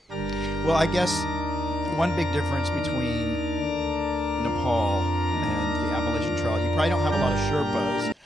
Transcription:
pipe organ
0.11 G1 G2 D4 A#4
1.01 D#2
1.87 F2
2.74 D#2
3.60 D2
4.45 F2
5.33 D#2
6.22 F2
7.12 G1 G2 D4 G4 A#4
7.57 A#2
8.01 A2 A#4

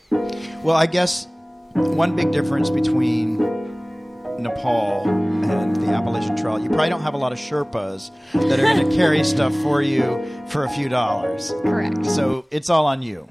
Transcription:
upright piano
0.11 G#3 B3 F4 A#4
1.75 G#2 F3 C#4 D#4 B4
2.18 G#2 F3 C#4 D#4 B4
2.59 G#2 F3 C#4 D#4 B4
3.39 G#3 B3 F4 A#4
4.25 B4 D#5
4.48 C#5 F5
4.67 F5 G#5
4.89 B4 D#5
5.05 G#2 F#3 A#3 F4 G#4
5.48 G#2 F#3 A#3 F4 G#4 C#5
5.86 G#2 F#3 A#3 F4 G#4 F5
6.14 G#5
6.29 F5
6.70 G#3 B3 F4 A#4
8.34 G#2 F3 C#4 D#4 B4
8.75 G#2 F3 C#4 D#4 B4
9.15 G#2 F3 C#4 D#4 C#5
9.97 G#3 B3 F4 A4
10.07 A#4
10.66 F5 G#5
11.06 C#5 F5
11.23 A#4 C#5
11.49 G#4 B4
11.64 G#2 F#3 A#3 F4 G#4
12.04 G#2 F#3 A#3 F4 G#4

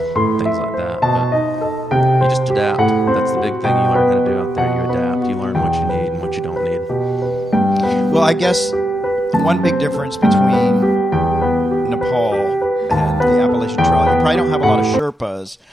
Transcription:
grand piano
Already playing: B4
0.16 A2 C6
0.45 E5
0.74 C5
1.02 B2 A5
1.32 D#4 D#5
1.61 A4
1.91 C3 G5
2.21 C5
2.50 G4
2.78 A2 F#5
3.07 C4 C5
3.36 F#4
3.64 B2 G5
3.95 B3 B4
4.26 G4
4.58 B2 F#5
4.89 B3 B4
5.21 F#4
5.54 E2 G5
5.89 B4
6.23 G4
6.56 B4
6.89 B2 G4
7.22 B4
7.53 G2 G5
7.83 B3 B4
8.12 G4
8.43 B4
8.73 G4
9.04 B4
9.33 F#2 A5
9.63 C4 C5
9.94 A4
10.22 G2 G5
10.52 B3 B4
10.82 G4
11.12 E2 G5
11.41 B3 B4
11.71 G4
12.01 B4
12.32 G4
12.61 B4
12.91 D#2 A5
13.20 B3 B4
13.49 A4
13.78 E2 G5
14.06 B3 B4
14.35 G4
14.63 A2 F#5
14.94 C4 C5

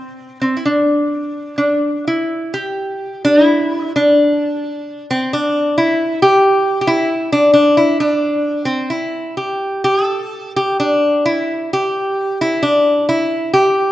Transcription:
resonator guitar played with a steel bar
Already playing: C4
0.41 C4
0.57 E4
0.65 D4
1.58 D4
2.08 E4
2.54 G4
3.25 D4
3.45 E4
3.96 D4
5.11 C4
5.33 D4
5.78 E4
6.22 G4
6.81 G4
6.87 E4
7.32 D4
7.54 D4
7.77 E4
8.00 D4
8.65 C4
8.90 E4
9.37 G4
9.84 G4
10.04 A4
10.56 G4
10.80 D4
11.26 E4
11.73 G4
12.41 E4
12.63 D4
13.09 E4
13.53 G4

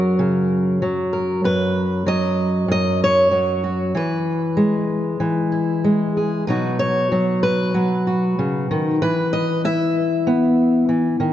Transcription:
steel-string acoustic guitar
Already playing: F#2 F#3 F#4 A#4
0.19 C#3
0.82 F#3
1.13 A#4
1.44 F#2 B4
2.06 F#3 D#5
2.68 F#2 D#5
3.04 C#5
3.31 F#3
3.64 F#4
3.95 E3 B4
4.57 G#3
5.20 E3
5.52 E4
5.84 G#3
6.17 G#4
6.47 B2 F#3 D#4 F#4 B4
6.79 C#5
7.12 F#3
7.43 B4
7.74 F#3
8.07 F#4
8.39 C#3
8.71 D#3
9.02 E3 B4
9.33 D#5
9.65 E4 E5
10.27 B3
10.89 E3
11.20 D#3

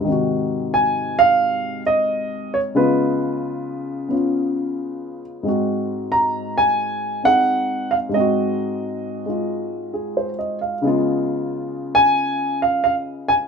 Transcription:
upright piano
0.01 G#2 D#3
0.08 C3 F#4
0.74 G#5
1.19 F5
1.86 D#5
2.54 C#5
2.75 C#3 G#3 B3 F4 B4
4.09 B3 C#4 F4
5.43 G#2 G#3 C4
5.48 F#4
6.12 A#5
6.58 G#5
7.24 C4 D#4 G#4 F#5
7.91 F5
8.09 G#2 G#3
8.14 C4 D#5
8.20 F#4
9.26 G#3 F4
9.94 G#4
10.17 C5
10.39 D#5
10.61 F5
10.82 C#3 G#3 B3
10.87 F4
11.95 G#5
12.62 F5
12.84 F5
13.28 G#5

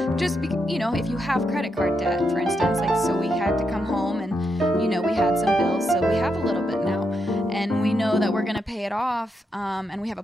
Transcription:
grand piano
Already playing: C4 G4 C5
0.07 E2
0.50 E3 G3 D4
0.93 A1
1.35 G3 A3 A#3 C#4
1.77 D2 D3 D4 F4 A4 D5
2.05 F4 C5 F5
2.19 F3 C4 D4 E4
2.46 G4 G5
2.60 A1 A4 C5 F5 A5
2.78 G#5
2.88 A4 F5 A5
3.03 F3 C4 D4 E4
3.31 F4 F5
3.46 C2 D#4 G4 A#4 D#5
3.88 A#3 C4 D4 D#4
4.31 F2
4.60 D#4 A4 D#5
4.73 F#3 A3 D#4 F4
5.03 E4 E5
5.16 A#1 F4 A4 D5 F5
5.47 G4 D5 G5
5.59 A3 A#3 C4 D4 E4
5.89 F4 F5
6.00 F1 E4 A4 C5 E5
6.42 A3 A#3 C4 D4 E4
6.72 D4 F4 A#4 D5
6.85 G2 G3
7.27 G3 A3 A#3 F4
7.70 G#2 C4
8.12 F#3 G#3 A#3 C4 F4

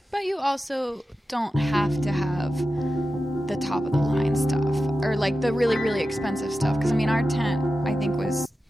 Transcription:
grand piano
1.54 D2
1.74 F4
1.96 C4
2.16 F4
2.38 C4
2.58 F4
2.78 C4
2.96 F4
3.14 C4
3.35 F4
3.54 C4
3.74 F4
3.92 D2
4.12 G4
4.33 C4
4.54 G4
4.77 C4
4.98 G4
5.22 C4
5.44 G4
5.67 C4 C6 G6
5.72 A6 B6
5.92 G4
6.17 C4
6.39 G4
6.61 D2
6.84 F4
7.05 C4
7.24 F4
7.44 C4
7.63 F4
7.83 C4
8.05 F4
8.25 C4

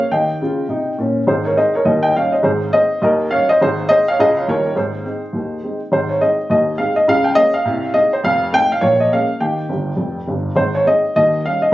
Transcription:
upright piano
Already playing: C#5 F5
0.12 D#3 G4 D#5 G5
0.42 C#3 F4
0.68 C3 D#4
0.98 A#2 C#4
1.27 G#1 G#2 G#4 C5
1.45 A#4 C#5
1.56 G#3 C4 D#4 C5 D#5
1.75 A#4 C#5
1.85 D#2 D#3 A#4 D#5
2.03 D#5 G5
2.15 G3 C#4 D#4 C#5 F5
2.32 C5 D#5
2.43 G#1 G#2 G#4 C5
2.72 G#3 C4 D#4 C5 D#5
3.02 D#2 D#3 A#4 D#5
3.30 G3 C#4 D#4 C#5 F5
3.49 C5 D#5
3.61 G#1 G#2 G#4 C5
3.89 G#3 C4 D#4 C5 D#5
4.08 C#5 F5
4.19 C#2 C#3 G#3 C#4 F4 G#4 D#5
4.37 C#5 F5
4.48 D#2 D#3 G3 A#3 F4 A#4 C#5
4.66 G4 A#4
4.75 G#1 G#2 G#4 C5
5.05 G#3 C4 D#4
5.33 D#2 D#3
5.63 G#3 C4 D#4
5.92 G#1 G#2 C5
6.09 C#5
6.21 G#3 C4 D#4 D#5
6.50 D#2 D#3 D#5
6.78 G#3 C4 D#4 F5
6.96 D#5
7.08 C#2 C#3 F5
7.24 G5
7.35 G#3 A#3 C#4 D#5
7.54 F5
7.65 C2 C3
7.94 G#3 C4 D#4 D#5
8.13 C5
8.24 F1 F2 F5
8.53 A3 C4 D#4 G5
8.72 F5
8.81 A#1 A#2 C#5
9.00 D#5
9.12 G#3 A#3 C#4 F5
9.40 D#3 G4 G5
9.70 G1 G2
9.96 F1 F2
10.28 G1 G2
10.55 G#1 G#2 C5
10.75 C#5
10.86 G#3 C4 D#4 D#5
11.16 D#2 D#3 D#5
11.45 G3 C#4 D#4 F5
11.62 D#5

